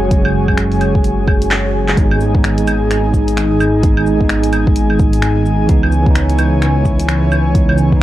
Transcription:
Already playing: detuned saw bass F#1, tine electric piano F#3 G#3 C#4, analog synth pad F#4 G#4 C#5 G#5, synth texture G#4
0.09 tine electric piano F#3 G#3, kick, closed hi-hat
0.13 tine electric piano C#4
0.25 claves
0.45 tine electric piano F#3 G#3, kick, claves
0.53 tine electric piano C#4
0.57 finger snap, closed hi-hat
0.72 closed hi-hat
0.81 closed hi-hat, claves
0.95 kick
1.04 closed hi-hat
1.28 kick, claves
1.42 closed hi-hat
1.51 finger snap, clap, closed hi-hat
1.89 clap, closed hi-hat
1.96 detuned saw bass G#1, tine electric piano G#3 B3 D#4, analog synth pad D#4 G#4 G#5, kick, closed hi-hat
2.11 claves
2.21 cabasa
2.31 tine electric piano G#3
2.35 tine electric piano B3, kick
2.39 tine electric piano D#4
2.44 finger snap, closed hi-hat
2.58 closed hi-hat
2.67 closed hi-hat, cabasa, claves
2.91 finger snap, closed hi-hat
3.14 kick, cabasa
3.28 closed hi-hat
3.37 finger snap, closed hi-hat
3.60 cabasa, claves
3.81 tine electric piano G#3 B3, kick, closed hi-hat
3.86 tine electric piano D#4
3.97 claves
4.07 cabasa
4.17 tine electric piano G#3 B3
4.21 tine electric piano D#4, kick
4.29 finger snap, closed hi-hat
4.44 closed hi-hat
4.53 closed hi-hat, cabasa, claves
4.67 kick
4.76 closed hi-hat
4.90 claves
4.99 kick, cabasa
5.13 closed hi-hat
5.22 finger snap, closed hi-hat
5.46 cabasa
5.67 detuned saw bass C#2, tine electric piano E3 B3, analog synth pad E3 C#5, kick, closed hi-hat
5.71 tine electric piano D#4
5.83 claves
5.92 cabasa
6.02 tine electric piano E3 B3
6.06 kick
6.10 tine electric piano D#4
6.15 finger snap, closed hi-hat
6.30 closed hi-hat
6.39 closed hi-hat, cabasa, claves
6.62 finger snap, closed hi-hat
6.85 kick, cabasa
6.99 closed hi-hat
7.08 finger snap, closed hi-hat
7.32 cabasa, claves
7.53 tine electric piano E3 B3, kick, closed hi-hat
7.57 tine electric piano D#4
7.69 claves
7.78 cabasa
7.88 tine electric piano E3 B3
7.93 tine electric piano D#4, kick

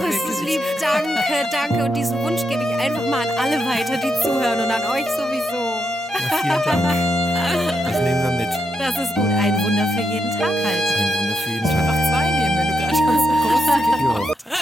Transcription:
Already playing: grand piano F#2 F#4 C5
0.02 violin C5
0.44 violin C#5
0.84 violin D#5
1.07 violin F#5
1.26 violin F5
1.70 grand piano A#2
2.12 violin C#5
2.52 violin D#5
2.95 grand piano A#3, violin F5
3.38 violin G5
3.60 violin G#5
3.80 violin G5
4.03 violin D#5
4.22 grand piano G4 C#5, violin F5
5.06 violin D#5
5.49 violin F5
6.11 violin G#5
6.30 violin G5
6.52 violin D#5
6.70 grand piano F2, violin F5
7.54 violin D#5
7.72 violin F5
7.93 grand piano G#4 D#5, violin G5
8.54 violin F5
8.74 violin G#5
8.96 violin F5
9.16 grand piano G#2, violin G5
9.58 violin G#5
9.80 violin G5
9.98 violin F5
10.39 grand piano A#4 D#5, violin G#5
11.64 grand piano D#2, violin G5
12.91 grand piano D#4, violin A#5
14.27 grand piano A#4 D#5, violin D#6

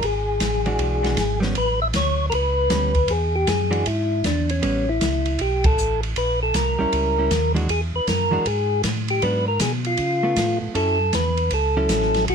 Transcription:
0.02 tonewheel organ G#1 G#4, kick, ride
0.40 tonewheel organ A1, kick, snare, hi-hat pedal, ride
0.66 hollow-body jazz guitar E3 G#3 D4 F#4, ride
0.79 tonewheel organ B1, kick, ride
1.03 hollow-body jazz guitar E3 G#3 D4 F#4, snare, ride
1.17 tonewheel organ G#1, kick, snare, hi-hat pedal, ride
1.40 hollow-body jazz guitar G3 B3 C#4, snare
1.55 tonewheel organ A1 B4, kick, ride
1.82 tonewheel organ E5
1.93 tonewheel organ D2 C#5, kick, snare, hi-hat pedal, ride
2.30 tonewheel organ C#2 A#4, kick, ride
2.35 tonewheel organ B4
2.70 tonewheel organ D2, hollow-body jazz guitar G3 B3 C#4, kick, snare, hi-hat pedal, ride
2.95 kick, ride
3.08 tonewheel organ E2 G#4, kick, ride
3.35 tonewheel organ G4
3.47 tonewheel organ F#2 G#4, kick, snare, hi-hat pedal, ride
3.71 hollow-body jazz guitar E3 G#3 D4 F#4, ride
3.86 tonewheel organ G#2 E4, kick, ride
4.24 tonewheel organ E2 D4, kick, snare, hi-hat pedal, ride
4.49 tonewheel organ C#4, ride
4.62 tonewheel organ A1, hollow-body jazz guitar G3 B3 C#4, kick, ride
4.89 tonewheel organ E4
5.01 tonewheel organ C#2, kick, snare, hi-hat pedal, ride
5.25 ride
5.39 tonewheel organ B1 G4, kick, ride
5.64 tonewheel organ A4, kick, ride
5.78 tonewheel organ A1, hi-hat pedal
6.03 ride
6.16 tonewheel organ A#1 B4, kick, ride
6.43 tonewheel organ A4
6.54 tonewheel organ C2 A#4, kick, snare, hi-hat pedal, ride
6.79 tonewheel organ C2, hollow-body jazz guitar G3 C#4 E4
6.93 tonewheel organ C#2, kick, ride
7.18 hollow-body jazz guitar G3 C#4 E4
7.31 tonewheel organ D#2, kick, snare, hi-hat pedal, ride
7.54 hollow-body jazz guitar E3 G#3 D4 F#4, ride
7.69 tonewheel organ E2 G#4, kick, ride
7.94 tonewheel organ E2 B4
8.07 tonewheel organ F#2 A#4, kick, snare, hi-hat pedal, ride
8.31 tonewheel organ F#2, hollow-body jazz guitar E3 G#3 D4 F#4
8.46 tonewheel organ G#2 G#4, kick, ride
8.83 tonewheel organ A2, kick, snare, hi-hat pedal, ride
9.08 tonewheel organ G4, ride
9.22 tonewheel organ G#2 B4, hollow-body jazz guitar F#3 B3 D4, kick, ride
9.48 tonewheel organ A#4
9.60 tonewheel organ B2 G#4, kick, snare, hi-hat pedal, ride
9.85 tonewheel organ F4, ride
9.97 tonewheel organ C#3, kick, ride
10.23 hollow-body jazz guitar A3 B3 F4
10.36 tonewheel organ A2, kick, snare, hi-hat pedal, ride
10.62 tonewheel organ A2
10.74 tonewheel organ F#2 A4, hollow-body jazz guitar F#3 C#4 E4 A4, kick, ride
11.13 tonewheel organ E2 B4, kick, snare, hi-hat pedal, ride
11.37 ride
11.51 tonewheel organ C#2 A4, kick, ride
11.77 hollow-body jazz guitar F#3 C#4 E4 A4
11.89 tonewheel organ A1, kick, snare, hi-hat pedal, ride
12.02 snare
12.14 snare, ride
12.28 tonewheel organ B1 F#4, kick, ride

